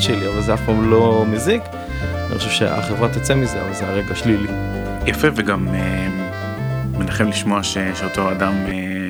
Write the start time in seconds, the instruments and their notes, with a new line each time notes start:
Already playing: upright bass G2, nylon-string guitar D3 F3 A#3 D4
0.03 cavaquinho G4 A#4 D5 F5, muted trumpet E5
0.16 nylon-string guitar G3 A#3 E4, cavaquinho A#4 D5 F5
0.31 upright bass C2, nylon-string guitar C3, cavaquinho E4 A#4 C5 E5
0.55 nylon-string guitar G3 A#3 E4, cavaquinho E4 A#4 C5 E5, muted trumpet C5
0.68 cavaquinho E4 A#4 C5 E5, muted trumpet A#4
0.83 upright bass G2, nylon-string guitar G2, cavaquinho E4 A#4 C5 E5, muted trumpet C5
0.97 nylon-string guitar G3 A#3 E4, cavaquinho A#4 C5 E5
1.09 muted trumpet D5
1.20 nylon-string guitar C4 D4 A4, cavaquinho A#4 C5 E5
1.35 upright bass F2, nylon-string guitar F3, cavaquinho D4 A4 D5 F5
1.60 cavaquinho D4 A4 D5 F5
1.72 nylon-string guitar C4 D4 A4, cavaquinho D4 A4 D5 F5
1.88 upright bass C2, nylon-string guitar C3, muted trumpet C5
2.01 upright bass F2, nylon-string guitar C4 D4 A4, cavaquinho A4 D5 F5
2.12 cavaquinho D4 A4 D5 F5, muted trumpet D5
2.25 cavaquinho A4 D5
2.39 upright bass F3, nylon-string guitar F3 C4 D4 A4, cavaquinho D4 A4 D5 F5
2.64 cavaquinho D4 A4 D5 F5, muted trumpet F5
2.76 nylon-string guitar C4 D4 A4, cavaquinho D4 A4 D5 F5
2.91 upright bass C2, nylon-string guitar C3, cavaquinho D4 A4 D5 F5, muted trumpet B4
3.05 nylon-string guitar C4 D4 A4, cavaquinho A4 D5 F5
3.17 muted trumpet C5
3.28 cavaquinho A4 D5 F5
3.43 upright bass D2, nylon-string guitar D3 C4 F4 A4, cavaquinho D4 A4 C5 F5
3.68 nylon-string guitar C4 F4 A4, cavaquinho D4 A4 C5 F5, muted trumpet E5
3.81 cavaquinho D4 A4 C5 F5, muted trumpet C5
3.97 upright bass A1, nylon-string guitar A2
4.10 upright bass D2, nylon-string guitar C4 F4 A4, cavaquinho A4 C5 F5
4.20 cavaquinho D4 A4 C5 F5, muted trumpet B4
4.32 nylon-string guitar F3 B3 D4, cavaquinho A4 C5 F5
4.47 upright bass G1, nylon-string guitar G2, cavaquinho D4 G4 B4 F5
4.73 nylon-string guitar F3 B3 D4, cavaquinho D4 G4 B4 F5
4.85 cavaquinho D4 G4 B4 F5
5.00 upright bass D2, nylon-string guitar D3, cavaquinho D4 G4 B4 F5
5.14 nylon-string guitar F3 B3 D4, cavaquinho G4 B4 F5
5.37 nylon-string guitar G3 A3 E4, cavaquinho G4 B4 F5
5.53 upright bass C2, nylon-string guitar C3, cavaquinho E4 A4 C5 E5
5.66 cavaquinho A4 C5 E5
5.77 cavaquinho E4 A4 C5 E5, muted trumpet C5
5.89 cavaquinho A4 C5 E5
6.04 nylon-string guitar G2 G3 A3 E4, upright bass G2, cavaquinho E4 A4 C5 E5
6.18 cavaquinho A4 C5 E5
6.31 muted trumpet G4
6.41 nylon-string guitar G3 A3 E4, cavaquinho A4 C5 E5
6.57 upright bass C2, nylon-string guitar C3, cavaquinho E4 A4 C5 E5, muted trumpet A4
6.70 cavaquinho A4 C5 E5
6.82 nylon-string guitar G3 A3 E4, muted cavaquinho stroke
6.94 cavaquinho A4 C5 E5
7.10 upright bass G2, nylon-string guitar G2
7.23 cavaquinho A4 C5 E5
7.34 nylon-string guitar G3 A3 E4, cavaquinho E4 A4 C5 E5
7.47 muted cavaquinho stroke
7.61 upright bass E2, nylon-string guitar E3 A#3 D4 G4, cavaquinho G4 A#4 D5 E5
7.75 cavaquinho A#4 D5 E5
7.86 nylon-string guitar A#3 D4 G4, cavaquinho G4 A#4 D5 E5, muted trumpet C5
7.98 cavaquinho A#4 D5 E5
8.14 upright bass E2, nylon-string guitar E3 A#3 D4 G4, cavaquinho G4 A#4 D5 E5
8.28 cavaquinho A#4 D5 E5
8.39 muted trumpet G4
8.51 nylon-string guitar G3 C#4 E4, cavaquinho A#4 D5 E5
8.66 upright bass A1, nylon-string guitar A2, cavaquinho G4 A4 C#5 E5, muted trumpet A4